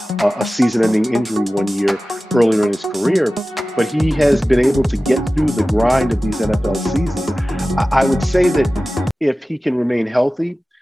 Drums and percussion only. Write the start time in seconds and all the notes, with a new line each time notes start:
0.09 closed hi-hat
0.20 clap, closed hi-hat
0.30 closed hi-hat
0.41 open hi-hat
0.52 closed hi-hat
0.62 closed hi-hat
0.73 closed hi-hat
0.83 open hi-hat
0.94 closed hi-hat
1.04 closed hi-hat
1.15 closed hi-hat
1.25 open hi-hat
1.36 closed hi-hat
1.46 closed hi-hat
1.57 closed hi-hat
1.67 open hi-hat
1.78 closed hi-hat
1.89 clap, closed hi-hat
1.99 closed hi-hat
2.10 open hi-hat
2.21 closed hi-hat
2.31 closed hi-hat
2.42 closed hi-hat
2.52 open hi-hat
2.63 closed hi-hat
2.73 closed hi-hat
2.84 closed hi-hat
2.94 open hi-hat
3.05 closed hi-hat
3.15 closed hi-hat
3.26 closed hi-hat
3.37 open hi-hat
3.47 closed hi-hat
3.58 clap, closed hi-hat
3.68 closed hi-hat
3.79 open hi-hat
3.90 closed hi-hat
4.00 kick, closed hi-hat
4.11 closed hi-hat, mid tom
4.21 open hi-hat
4.32 closed hi-hat
4.42 kick, closed hi-hat
4.53 closed hi-hat
4.63 open hi-hat, mid tom
4.74 closed hi-hat
4.84 kick, closed hi-hat
4.95 closed hi-hat
5.06 open hi-hat
5.16 closed hi-hat, mid tom
5.27 kick, closed hi-hat
5.38 closed hi-hat, mid tom
5.48 open hi-hat
5.59 closed hi-hat, mid tom
5.69 kick, closed hi-hat
5.80 closed hi-hat, mid tom
5.90 open hi-hat
6.01 closed hi-hat
6.11 kick, closed hi-hat
6.22 closed hi-hat
6.32 open hi-hat, mid tom
6.43 closed hi-hat
6.53 kick, closed hi-hat
6.64 closed hi-hat
6.75 open hi-hat
6.85 closed hi-hat, mid tom
6.96 kick, closed hi-hat
7.06 closed hi-hat, mid tom
7.17 open hi-hat
7.28 closed hi-hat, mid tom
7.38 kick, closed hi-hat
7.49 closed hi-hat, mid tom
7.59 open hi-hat
7.70 closed hi-hat
7.80 kick, closed hi-hat
7.91 closed hi-hat
8.01 open hi-hat, mid tom
8.12 closed hi-hat
8.22 kick, closed hi-hat
8.33 closed hi-hat
8.44 open hi-hat
8.54 closed hi-hat, mid tom
8.65 kick, closed hi-hat
8.76 closed hi-hat, mid tom
8.86 open hi-hat
8.97 closed hi-hat, mid tom
9.07 kick, closed hi-hat